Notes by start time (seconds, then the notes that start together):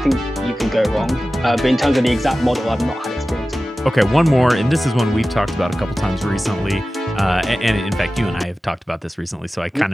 0.11 G1 D4 G4 A4, kick, closed hi-hat
0.36 G2 D4 G4 B4, closed hi-hat
0.60 G1 D4 G4 A4, snare, closed hi-hat
0.85 G1 D4 G4 A4, kick, closed hi-hat
0.97 G1, mid tom
1.09 E1 E4 G#4 B4, kick, closed hi-hat
1.21 mid tom
1.33 E2 E4 G#4 B4, closed hi-hat, mid tom
1.58 E1 E4 G#4 D5, clap, closed hi-hat
1.82 E1 E4 G#4 B4, clap, closed hi-hat
1.94 clap
2.07 D2 D4 E4 A4, kick, closed hi-hat, crash
2.31 D2 D4 E4 B4, closed hi-hat, mid tom
2.43 D2
2.55 D4 E4 A4, snare, closed hi-hat
2.68 D2
2.80 D2 D4 E4 A4, closed hi-hat
3.04 D4 E4 A4, closed hi-hat
3.16 D2
3.28 D2 D4 E4 G#4, kick, closed hi-hat
3.53 D2 D4 E4 A4, snare, closed hi-hat
3.77 D2 D4 E4 A4, closed hi-hat
4.02 E2 B3 E4 G#4, kick, closed hi-hat
4.26 E2 B3 E4 G#4, closed hi-hat, mid tom
4.38 E2
4.50 B3 E4 G#4, snare, closed hi-hat
4.63 E2
4.75 E2 B3 E4 G#4, closed hi-hat
4.99 B3 E4 G#4, closed hi-hat
5.12 E2
5.24 E2 B3 E4 G#4, kick, closed hi-hat
5.48 E2 B3 E4 G#4, snare, closed hi-hat
5.72 E2 B3 E4 G#4, kick, closed hi-hat
5.97 A1 C#4 E4 A4, kick, closed hi-hat
6.21 A1 C#4 E4 A4, closed hi-hat, mid tom
6.33 A1
6.45 C#4 E4 A4, snare, closed hi-hat
6.58 A1
6.70 A1 C#4 E4 A4, closed hi-hat
6.94 C#4 E4 A4, closed hi-hat
7.07 A1
7.19 A1 C#4 E4 A4, kick, closed hi-hat
7.43 A1 C#4 E4 A4, snare, closed hi-hat
7.68 A1 C#4 E4 A4, closed hi-hat
7.92 F1 C4 F4 A4, kick, closed hi-hat
8.16 F1 C4 F4 A4, closed hi-hat, mid tom
8.29 F1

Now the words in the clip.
think you could go wrong. Uh, but in terms of the exact model, I've not had experience of it. Okay, one more, and this is one we've talked about a couple times recently, uh, and, and in fact, you and I have talked about this recently, so I kind